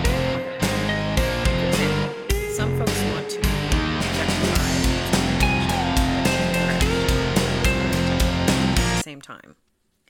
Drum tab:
CC |----------------|----------------|x---------------|--------------x-|
RD |----------------|----------------|--x-x-x-x-x-x-x-|x-x-x-x-x-x-x---|
HH |o---o---o---o---|o---o---o-------|----------------|----------------|
SD |----o-------o---|----o-------oooo|----o-------oo-o|----o-------o---|
BD |o-------o-o-----|o-------o-o-----|o-o---o---o-----|o-o---o---o---o-|